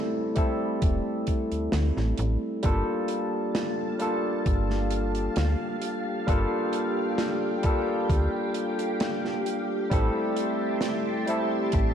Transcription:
Already playing: tine electric piano G3 A3 C4 E4 A4
0.35 tine electric piano G3 A3 C4 E4 A4, kick, closed hi-hat
0.82 fm bass E1, kick, closed hi-hat
1.27 kick, closed hi-hat
1.52 fm bass D2, closed hi-hat
1.72 fm bass D2, snare, closed hi-hat
1.97 fm bass A1, snare
2.18 fm bass A1, closed hi-hat
2.62 fm bass G1, tine electric piano G3 A#3 D4 F4 A4, string machine G4 F5 A5, kick, closed hi-hat
3.08 closed hi-hat
3.55 snare, closed hi-hat
3.99 tine electric piano G3 A#3 D4 F4 A4, closed hi-hat
4.46 fm bass G1, kick, closed hi-hat
4.70 snare
4.91 closed hi-hat
5.15 closed hi-hat
5.36 fm bass D2, snare, closed hi-hat
5.82 closed hi-hat
6.27 fm bass G1, tine electric piano G3 A#3 D4 F4 A4, string machine G5, kick, closed hi-hat
6.73 closed hi-hat
7.18 snare, closed hi-hat
7.63 tine electric piano G3 A#3 D4 F4 A4, kick, closed hi-hat
8.10 fm bass D2, kick, closed hi-hat
8.54 closed hi-hat
8.79 closed hi-hat
9.00 snare, closed hi-hat
9.25 snare
9.46 closed hi-hat
9.90 fm bass A1, tine electric piano G3 A3 C4 E4 A4, string machine E5 A5 C6, kick, closed hi-hat
10.36 closed hi-hat
10.81 snare, closed hi-hat
11.27 tine electric piano G3 A3 C4 E4 A4, closed hi-hat
11.72 fm bass A1, kick, closed hi-hat

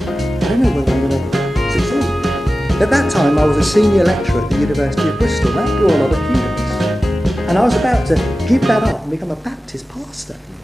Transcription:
0.07 grand piano G#3 C4 D#4 F4
0.19 picked electric bass C2, clean electric guitar D#4, closed hi-hat
0.41 clean electric guitar D#4 G#4 C5 D#5, grand piano C5 D#5, snare, closed hi-hat
0.64 picked electric bass C2, clean electric guitar C4, grand piano F5 G#5, kick, snare, closed hi-hat
0.87 picked electric bass C#2, grand piano A#3 C#4 F4 G#4, clean electric guitar C#4, kick, snare, closed hi-hat
1.10 picked electric bass F2, clean electric guitar D#4, closed hi-hat
1.22 grand piano A#3 C#4 F4 G#4
1.32 picked electric bass C#3, clean electric guitar F4 A#4 C#5 F5, tenor saxophone G#4, snare, closed hi-hat
1.55 picked electric bass G#1, grand piano A#3 C#4 F4 G#4, clean electric guitar F4, tenor saxophone A#4, kick, closed hi-hat
1.78 tenor saxophone G#4, kick, snare, closed hi-hat
1.90 grand piano A#3 C#4 D#4 G#4
1.96 grand piano F4
2.01 picked electric bass F1, clean electric guitar G#4, closed hi-hat
2.23 picked electric bass F1, clean electric guitar F4 G#4 A#4 C#5 F5, tenor saxophone G#4, snare, closed hi-hat
2.35 grand piano A#3 C#4 F4 G#4
2.46 picked electric bass B1, tenor saxophone A#4, kick, closed hi-hat
2.59 picked electric bass C2
2.69 picked electric bass C#2, grand piano A#3 C#4 F4 A#4, clean electric guitar C#4, tenor saxophone G#4, kick, snare, closed hi-hat
2.92 picked electric bass F2, clean electric guitar D#4, closed hi-hat
3.05 grand piano A#3 C#4 F4 G#4
3.14 picked electric bass C#3, clean electric guitar F4 A#4 C#5 F5, snare, closed hi-hat
3.37 picked electric bass G#1, grand piano A#3 C#4 F4 A#4, clean electric guitar F4, kick, closed hi-hat
3.60 kick, snare, closed hi-hat
3.74 grand piano A#3 C#4 F4 G#4
3.83 picked electric bass F1, clean electric guitar G#4, closed hi-hat
4.05 picked electric bass F1, clean electric guitar F4 A#4 C#5 F5, snare, closed hi-hat
4.19 grand piano A#3 C#4 F4 A#4
4.29 picked electric bass G1, clean electric guitar F4, kick, closed hi-hat
4.51 picked electric bass G#1, clean electric guitar G#3, grand piano G#3 C4 D#4 G#4, kick, snare, closed hi-hat
4.74 picked electric bass C2, clean electric guitar A#3, closed hi-hat
4.87 grand piano G#3 C4 D#4 G#4
4.97 picked electric bass G#2, clean electric guitar D#4 G#4 C5 D#5, tenor saxophone G#4, snare, closed hi-hat
5.20 picked electric bass D#2, grand piano G#3 C4 D#4 G#4, clean electric guitar C4, tenor saxophone A#4, kick, closed hi-hat
5.43 tenor saxophone G#4, kick, snare, closed hi-hat
5.54 grand piano G#3 A#3 D#4 G#4
5.60 grand piano C4
5.65 picked electric bass C2, clean electric guitar D#4, closed hi-hat
5.87 picked electric bass G#2, clean electric guitar D#4 G#4 C5 D#5, tenor saxophone F4, snare, closed hi-hat
6.00 grand piano G#3 C4 D#4 G#4
6.11 picked electric bass D#2, tenor saxophone D#4, kick, snare, closed hi-hat
6.33 picked electric bass G#1, clean electric guitar G#3, grand piano G#3 C4 D#4 F#4, kick, snare, closed hi-hat
6.56 picked electric bass C2, clean electric guitar A#3, closed hi-hat
6.69 grand piano G#3 C4 D#4 F#4
6.79 picked electric bass G#2, clean electric guitar D#4 G#4 C5 D#5, snare, closed hi-hat
7.02 picked electric bass D#2, grand piano G#3 C4 D#4 G#4, clean electric guitar C4, kick, closed hi-hat
7.25 kick, snare, closed hi-hat
7.37 grand piano G#3 C4 D#4 G#4
7.48 picked electric bass C2, clean electric guitar D#4, grand piano G#4 C5, closed hi-hat
7.70 picked electric bass C2, clean electric guitar D#4 G#4 C5 D#5, grand piano C5 D#5, snare, closed hi-hat
7.93 picked electric bass B1, clean electric guitar C4, grand piano G#4 C5, kick, snare, closed hi-hat
8.05 picked electric bass C2
8.16 picked electric bass C#2, grand piano A#3 C#4 F4 G#4, clean electric guitar C#4, kick, snare, closed hi-hat
8.39 picked electric bass F2, clean electric guitar D#4, closed hi-hat
8.53 grand piano A#3 C#4 F4 G#4
8.62 picked electric bass C#3, clean electric guitar C#4 G#4 A#4 F5, tenor saxophone G#4, snare, closed hi-hat
8.85 picked electric bass G#1, grand piano A#3 C#4 F4 A#4, clean electric guitar F4, tenor saxophone A#4, kick, closed hi-hat

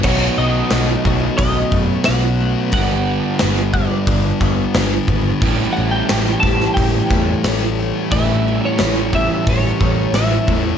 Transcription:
0.03 picked electric bass B1, distorted electric guitar B2 F#3, overdriven electric guitar B2 F#3 A3, twelve-string acoustic guitar D#3, clean electric guitar C#5, kick, crash
0.07 distorted electric guitar B3, overdriven electric guitar D#4 F#4
0.38 picked electric bass B1, twelve-string acoustic guitar D#3, clean electric guitar D#5
0.70 picked electric bass B1, twelve-string acoustic guitar A3, snare, open hi-hat
1.05 picked electric bass B1, distorted electric guitar B2 F#3 B3, twelve-string acoustic guitar F#4, kick
1.38 picked electric bass B1, twelve-string acoustic guitar C#4, clean electric guitar D#5, kick, open hi-hat
1.72 picked electric bass F#2, twelve-string acoustic guitar A3, kick
1.91 clean electric guitar C#5
2.04 distorted electric guitar B2, twelve-string acoustic guitar C#4, clean electric guitar F#5, snare, open hi-hat
2.08 picked electric bass B1, distorted electric guitar F#3 B3
2.40 twelve-string acoustic guitar A3
2.72 picked electric bass G1, distorted electric guitar G2 D3 G3, overdriven electric guitar G2 D3 G3 B3 D4, clean electric guitar F#5, kick, open hi-hat
2.76 overdriven electric guitar G4
3.39 picked electric bass G1, twelve-string acoustic guitar B3, snare, open hi-hat
3.57 snare
3.74 distorted electric guitar G2 D3 G3, clean electric guitar D5, kick
4.07 picked electric bass G1, twelve-string acoustic guitar D4, kick, open hi-hat
4.41 picked electric bass G1, twelve-string acoustic guitar B3, kick
4.74 picked electric bass G1, distorted electric guitar G2 D3 G3, twelve-string acoustic guitar D4, snare, open hi-hat
5.08 picked electric bass G#1, twelve-string acoustic guitar B3, kick
5.42 picked electric bass A1, overdriven electric guitar A2 E3 G3 C#4 G4, distorted electric guitar A2 E3 A3, twelve-string acoustic guitar E3, kick, open hi-hat
5.73 clean electric guitar F#5
5.77 picked electric bass A1, twelve-string acoustic guitar E3
5.91 clean electric guitar G5
6.09 picked electric bass A1, twelve-string acoustic guitar A3, snare, open hi-hat
6.26 snare
6.40 picked electric bass A1, distorted electric guitar A3, clean electric guitar A5, kick
6.45 distorted electric guitar A2 E3, twelve-string acoustic guitar G4
6.61 snare
6.74 picked electric bass A1, clean electric guitar G5, kick, open hi-hat
6.79 twelve-string acoustic guitar C#4
7.11 picked electric bass E2, twelve-string acoustic guitar A3, kick
7.44 picked electric bass A1, distorted electric guitar A2 E3 A3, twelve-string acoustic guitar C#4, snare, open hi-hat
7.80 twelve-string acoustic guitar A3
8.10 picked electric bass A1, overdriven electric guitar A2 E3 G3 C#4 G4, distorted electric guitar A2 E3 A3, twelve-string acoustic guitar E3, clean electric guitar E5, kick, open hi-hat
8.48 twelve-string acoustic guitar E3
8.65 clean electric guitar C#5
8.79 picked electric bass A1, twelve-string acoustic guitar A3, snare, open hi-hat
9.13 distorted electric guitar A2 E3 A3, twelve-string acoustic guitar G4, clean electric guitar E5, kick
9.47 picked electric bass A1, twelve-string acoustic guitar C#4, clean electric guitar C#5, kick, open hi-hat
9.81 picked electric bass A1, twelve-string acoustic guitar A3, kick
10.13 picked electric bass A1, distorted electric guitar A2 E3, twelve-string acoustic guitar C#4, clean electric guitar E5, snare, open hi-hat
10.18 distorted electric guitar A3
10.48 picked electric bass E2, twelve-string acoustic guitar A3, kick

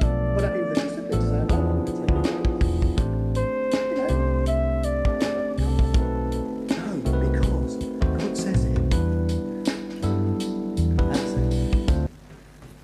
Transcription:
0.01 fingered electric bass B1, tine electric piano F3 A3 B3 D4 A4, flugelhorn D5, kick, closed hi-hat
0.39 closed hi-hat
0.75 snare, closed hi-hat
1.11 fingered electric bass A1, tine electric piano F3 A3 B3 D4 A4, closed hi-hat
1.48 fingered electric bass E2, tine electric piano F3 B3 D4 E4 G#4, kick, closed hi-hat
1.87 muted fingered electric bass stroke, closed hi-hat
2.08 fingered electric bass D2, tine electric piano F3 B3 D4 E4 F4, kick
2.16 tine electric piano G#4
2.24 snare, closed hi-hat
2.45 kick
2.61 fingered electric bass E1, kick, open hi-hat
2.82 kick
2.97 fingered electric bass A1, tine electric piano A3 C4 D4 G4 C5, kick, closed hi-hat
3.35 flugelhorn C5, closed hi-hat
3.71 snare, closed hi-hat
3.95 snare
4.08 fingered electric bass C2, tine electric piano A3 C4 D4 G4 C5, closed hi-hat
4.46 flugelhorn E5, closed hi-hat
4.83 flugelhorn D5, closed hi-hat
5.05 tine electric piano A3 C4 D4 G4 D5, kick
5.20 snare, closed hi-hat
5.57 fingered electric bass C2, flugelhorn A4, open hi-hat
5.79 kick
5.94 fingered electric bass B1, tine electric piano A3 C4 D#4 F#4 A#4, kick, closed hi-hat
6.02 tine electric piano B4
6.32 closed hi-hat
6.68 snare, closed hi-hat
7.05 fingered electric bass C2, tine electric piano A3 C4 D#4 F#4 A#4, closed hi-hat
7.13 tine electric piano B4
7.43 kick, closed hi-hat
7.81 muted fingered electric bass stroke, closed hi-hat
8.01 fingered electric bass D#2, tine electric piano A3 C4 D#4 F#4 C5, kick
8.19 snare
8.39 high tom
8.54 fingered electric bass B1, mid tom
8.76 floor tom
8.91 fingered electric bass E2, tine electric piano G3 B3 D4 E4 B4, kick, closed hi-hat
9.29 closed hi-hat, tambourine
9.65 snare, closed hi-hat, tambourine
9.89 snare
10.02 fingered electric bass G2, tine electric piano F#3 B3 D4 E4 A4, closed hi-hat, tambourine
10.09 tine electric piano G3
10.40 closed hi-hat, tambourine
10.77 fingered electric bass E2, closed hi-hat, tambourine
10.98 tine electric piano G3 B3 D4 E4 B4, kick
11.14 muted fingered electric bass stroke, snare, closed hi-hat, tambourine
11.36 fingered electric bass B1
11.51 open hi-hat, tambourine
11.73 kick
11.88 fingered electric bass D2, tine electric piano A3 C4 D4 F4 C5, kick, closed hi-hat, tambourine

